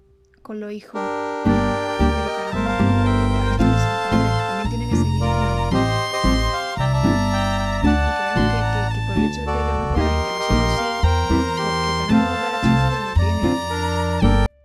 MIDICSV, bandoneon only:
0, 0, Header, 1, 2, 480
1, 0, Start_track
1, 0, Key_signature, -2, "minor"
1, 0, Tempo, 531915
1, 1315, Time_signature, 4, 2, 24, 8
1, 13050, End_track
2, 0, Start_track
2, 0, Title_t, "Bandoneon"
2, 0, Program_c, 0, 23
2, 849, Note_on_c, 0, 70, 61
2, 853, Note_on_c, 0, 62, 44
2, 854, Note_on_c, 0, 67, 49
2, 1289, Note_off_c, 0, 70, 0
2, 1334, Note_on_c, 0, 74, 69
2, 1335, Note_off_c, 0, 67, 0
2, 1345, Note_on_c, 0, 70, 47
2, 1349, Note_on_c, 0, 67, 50
2, 1673, Note_off_c, 0, 74, 0
2, 1685, Note_off_c, 0, 70, 0
2, 1686, Note_off_c, 0, 67, 0
2, 1686, Note_on_c, 0, 74, 67
2, 1699, Note_on_c, 0, 67, 42
2, 1699, Note_on_c, 0, 70, 46
2, 1770, Note_off_c, 0, 62, 0
2, 2034, Note_on_c, 0, 75, 63
2, 2053, Note_off_c, 0, 74, 0
2, 2253, Note_off_c, 0, 67, 0
2, 2253, Note_off_c, 0, 70, 0
2, 2259, Note_off_c, 0, 75, 0
2, 2281, Note_on_c, 0, 76, 62
2, 2302, Note_on_c, 0, 70, 50
2, 2302, Note_on_c, 0, 72, 49
2, 2391, Note_off_c, 0, 76, 0
2, 2392, Note_on_c, 0, 77, 70
2, 2402, Note_off_c, 0, 72, 0
2, 2405, Note_off_c, 0, 70, 0
2, 2415, Note_on_c, 0, 72, 51
2, 2419, Note_on_c, 0, 70, 53
2, 2730, Note_off_c, 0, 77, 0
2, 2761, Note_on_c, 0, 76, 70
2, 2983, Note_off_c, 0, 76, 0
2, 3004, Note_on_c, 0, 76, 57
2, 3057, Note_off_c, 0, 76, 0
2, 3126, Note_on_c, 0, 79, 75
2, 3179, Note_off_c, 0, 79, 0
2, 3211, Note_off_c, 0, 72, 0
2, 3213, Note_off_c, 0, 70, 0
2, 3240, Note_on_c, 0, 77, 72
2, 3255, Note_on_c, 0, 72, 58
2, 3256, Note_on_c, 0, 69, 56
2, 4163, Note_off_c, 0, 77, 0
2, 4170, Note_off_c, 0, 72, 0
2, 4171, Note_off_c, 0, 69, 0
2, 4699, Note_on_c, 0, 65, 52
2, 4700, Note_on_c, 0, 74, 65
2, 4702, Note_on_c, 0, 70, 47
2, 5135, Note_off_c, 0, 65, 0
2, 5135, Note_off_c, 0, 74, 0
2, 5136, Note_off_c, 0, 70, 0
2, 5178, Note_on_c, 0, 72, 53
2, 5179, Note_on_c, 0, 67, 49
2, 5181, Note_on_c, 0, 75, 74
2, 5504, Note_off_c, 0, 75, 0
2, 5515, Note_off_c, 0, 72, 0
2, 5517, Note_off_c, 0, 67, 0
2, 5529, Note_on_c, 0, 72, 41
2, 5529, Note_on_c, 0, 75, 60
2, 5531, Note_on_c, 0, 67, 48
2, 5892, Note_on_c, 0, 77, 63
2, 5893, Note_off_c, 0, 75, 0
2, 6085, Note_off_c, 0, 72, 0
2, 6086, Note_off_c, 0, 67, 0
2, 6107, Note_off_c, 0, 77, 0
2, 6131, Note_on_c, 0, 76, 50
2, 6132, Note_on_c, 0, 79, 71
2, 6134, Note_on_c, 0, 74, 49
2, 6182, Note_off_c, 0, 79, 0
2, 6246, Note_off_c, 0, 76, 0
2, 6247, Note_off_c, 0, 74, 0
2, 6255, Note_on_c, 0, 81, 73
2, 6259, Note_on_c, 0, 76, 52
2, 6260, Note_on_c, 0, 74, 53
2, 6614, Note_on_c, 0, 79, 81
2, 6615, Note_off_c, 0, 81, 0
2, 6828, Note_off_c, 0, 79, 0
2, 6847, Note_on_c, 0, 79, 68
2, 6898, Note_off_c, 0, 79, 0
2, 6961, Note_on_c, 0, 82, 71
2, 7013, Note_off_c, 0, 82, 0
2, 7049, Note_off_c, 0, 76, 0
2, 7050, Note_off_c, 0, 74, 0
2, 7087, Note_on_c, 0, 81, 80
2, 7094, Note_on_c, 0, 74, 53
2, 7097, Note_on_c, 0, 78, 61
2, 8004, Note_off_c, 0, 81, 0
2, 8007, Note_off_c, 0, 74, 0
2, 8009, Note_off_c, 0, 78, 0
2, 8542, Note_on_c, 0, 66, 50
2, 8544, Note_on_c, 0, 69, 45
2, 8547, Note_on_c, 0, 74, 68
2, 8977, Note_off_c, 0, 66, 0
2, 8978, Note_off_c, 0, 69, 0
2, 8980, Note_off_c, 0, 74, 0
2, 9020, Note_on_c, 0, 70, 46
2, 9023, Note_on_c, 0, 75, 62
2, 9025, Note_on_c, 0, 67, 52
2, 9346, Note_off_c, 0, 75, 0
2, 9363, Note_off_c, 0, 70, 0
2, 9364, Note_off_c, 0, 67, 0
2, 9376, Note_on_c, 0, 70, 47
2, 9377, Note_on_c, 0, 67, 48
2, 9377, Note_on_c, 0, 75, 65
2, 9703, Note_off_c, 0, 75, 0
2, 9723, Note_on_c, 0, 77, 65
2, 9931, Note_off_c, 0, 70, 0
2, 9932, Note_off_c, 0, 67, 0
2, 9944, Note_off_c, 0, 77, 0
2, 9959, Note_on_c, 0, 79, 73
2, 9965, Note_on_c, 0, 72, 52
2, 9966, Note_on_c, 0, 70, 51
2, 10182, Note_off_c, 0, 79, 0
2, 10436, Note_off_c, 0, 72, 0
2, 10450, Note_on_c, 0, 72, 64
2, 10456, Note_on_c, 0, 67, 50
2, 10885, Note_off_c, 0, 70, 0
2, 10890, Note_off_c, 0, 72, 0
2, 10893, Note_off_c, 0, 67, 0
2, 10940, Note_on_c, 0, 72, 58
2, 10942, Note_on_c, 0, 69, 52
2, 10942, Note_on_c, 0, 77, 75
2, 11264, Note_off_c, 0, 77, 0
2, 11282, Note_off_c, 0, 69, 0
2, 11285, Note_off_c, 0, 72, 0
2, 11295, Note_on_c, 0, 69, 46
2, 11299, Note_on_c, 0, 72, 53
2, 11302, Note_on_c, 0, 77, 61
2, 11623, Note_off_c, 0, 77, 0
2, 11655, Note_on_c, 0, 81, 67
2, 11758, Note_off_c, 0, 81, 0
2, 11847, Note_off_c, 0, 69, 0
2, 11849, Note_off_c, 0, 72, 0
2, 11893, Note_on_c, 0, 82, 66
2, 11899, Note_on_c, 0, 74, 53
2, 11996, Note_off_c, 0, 82, 0
2, 12363, Note_on_c, 0, 70, 66
2, 12369, Note_on_c, 0, 62, 47
2, 12803, Note_off_c, 0, 70, 0
2, 12806, Note_off_c, 0, 62, 0
2, 12807, Note_off_c, 0, 74, 0
2, 12844, Note_on_c, 0, 74, 74
2, 12848, Note_on_c, 0, 70, 48
2, 12852, Note_on_c, 0, 69, 50
2, 13050, Note_off_c, 0, 69, 0
2, 13050, Note_off_c, 0, 70, 0
2, 13050, Note_off_c, 0, 74, 0
2, 13050, End_track
0, 0, End_of_file